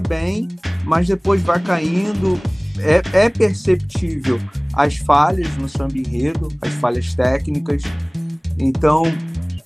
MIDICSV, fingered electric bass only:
0, 0, Header, 1, 2, 480
1, 0, Start_track
1, 0, Tempo, 600000
1, 38, Time_signature, 4, 2, 24, 8
1, 7669, End_track
2, 0, Start_track
2, 0, Title_t, "Fingered electric bass"
2, 0, Program_c, 0, 33
2, 158, Note_on_c, 0, 41, 104
2, 236, Note_off_c, 0, 41, 0
2, 278, Note_on_c, 0, 53, 100
2, 434, Note_off_c, 0, 53, 0
2, 519, Note_on_c, 0, 41, 108
2, 675, Note_off_c, 0, 41, 0
2, 761, Note_on_c, 0, 53, 107
2, 916, Note_off_c, 0, 53, 0
2, 999, Note_on_c, 0, 41, 102
2, 1155, Note_off_c, 0, 41, 0
2, 1239, Note_on_c, 0, 53, 91
2, 1395, Note_off_c, 0, 53, 0
2, 1479, Note_on_c, 0, 53, 99
2, 1634, Note_off_c, 0, 53, 0
2, 1719, Note_on_c, 0, 30, 98
2, 1875, Note_off_c, 0, 30, 0
2, 1959, Note_on_c, 0, 31, 96
2, 2037, Note_off_c, 0, 31, 0
2, 2079, Note_on_c, 0, 31, 100
2, 2157, Note_off_c, 0, 31, 0
2, 2199, Note_on_c, 0, 43, 97
2, 2355, Note_off_c, 0, 43, 0
2, 2440, Note_on_c, 0, 31, 106
2, 2595, Note_off_c, 0, 31, 0
2, 2679, Note_on_c, 0, 43, 99
2, 2834, Note_off_c, 0, 43, 0
2, 2918, Note_on_c, 0, 31, 106
2, 3074, Note_off_c, 0, 31, 0
2, 3160, Note_on_c, 0, 43, 90
2, 3315, Note_off_c, 0, 43, 0
2, 3399, Note_on_c, 0, 43, 99
2, 3554, Note_off_c, 0, 43, 0
2, 3638, Note_on_c, 0, 37, 101
2, 3794, Note_off_c, 0, 37, 0
2, 3879, Note_on_c, 0, 38, 112
2, 3956, Note_off_c, 0, 38, 0
2, 3998, Note_on_c, 0, 38, 99
2, 4118, Note_on_c, 0, 50, 106
2, 4130, Note_off_c, 0, 38, 0
2, 4274, Note_off_c, 0, 50, 0
2, 4357, Note_on_c, 0, 38, 116
2, 4513, Note_off_c, 0, 38, 0
2, 4600, Note_on_c, 0, 50, 103
2, 4756, Note_off_c, 0, 50, 0
2, 4838, Note_on_c, 0, 38, 114
2, 4994, Note_off_c, 0, 38, 0
2, 5079, Note_on_c, 0, 50, 100
2, 5235, Note_off_c, 0, 50, 0
2, 5318, Note_on_c, 0, 50, 97
2, 5474, Note_off_c, 0, 50, 0
2, 5557, Note_on_c, 0, 40, 99
2, 5792, Note_off_c, 0, 40, 0
2, 5918, Note_on_c, 0, 40, 101
2, 5996, Note_off_c, 0, 40, 0
2, 6037, Note_on_c, 0, 52, 108
2, 6193, Note_off_c, 0, 52, 0
2, 6277, Note_on_c, 0, 40, 111
2, 6433, Note_off_c, 0, 40, 0
2, 6518, Note_on_c, 0, 52, 110
2, 6674, Note_off_c, 0, 52, 0
2, 6757, Note_on_c, 0, 40, 104
2, 6914, Note_off_c, 0, 40, 0
2, 6999, Note_on_c, 0, 52, 97
2, 7155, Note_off_c, 0, 52, 0
2, 7238, Note_on_c, 0, 52, 111
2, 7478, Note_on_c, 0, 41, 101
2, 7490, Note_off_c, 0, 52, 0
2, 7669, Note_off_c, 0, 41, 0
2, 7669, End_track
0, 0, End_of_file